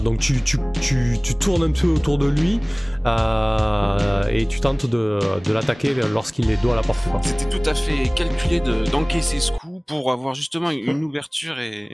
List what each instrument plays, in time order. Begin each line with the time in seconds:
Already playing: sub bass F1, felt piano F3 G#3 C4 G#4
0.19 snare
0.34 snare, closed hi-hat
0.57 felt piano F3 G#3 C4 G#4
0.75 snare, closed hi-hat
1.15 closed hi-hat
1.41 snare
1.56 sub bass C2, kick, closed hi-hat
1.81 snare
1.96 sub bass F1, felt piano F3 G#3 C4 A#4, kick, closed hi-hat
2.21 snare
2.37 snare, closed hi-hat
2.62 snare
2.77 closed hi-hat
3.18 sub bass F1, kick, closed hi-hat
3.58 kick, closed hi-hat
3.82 felt piano F3 G#3 C4 G#4
3.99 snare, closed hi-hat
4.23 closed hi-hat
4.39 closed hi-hat
4.65 snare
4.80 closed hi-hat
5.21 snare, closed hi-hat
5.45 snare, closed hi-hat
5.61 snare, closed hi-hat
5.85 snare, closed hi-hat
6.02 snare, closed hi-hat
6.42 sub bass F1, violin section F4, synth texture G#4, kick, closed hi-hat, crash
6.68 snare
6.83 snare, closed hi-hat
7.06 felt piano F3 G#3 C4
7.10 felt piano G5
7.24 vibraphone G#4, snare, closed hi-hat
7.64 closed hi-hat
7.90 snare
8.05 vibraphone C5, kick, closed hi-hat
8.30 snare
8.44 felt piano F3 G#3 C4 G#4, kick, closed hi-hat
8.71 snare
8.86 snare, closed hi-hat
9.11 snare
9.26 vibraphone A#4, closed hi-hat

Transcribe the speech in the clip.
Donc tu, tu, tu, tu tournes un peu autour de lui euh, et tu tentes de, de l'attaquer lorsqu'il est dos à la porte. C'était tout à fait calculé de d'encaisser ce coup pour avoir justement une ouverture et,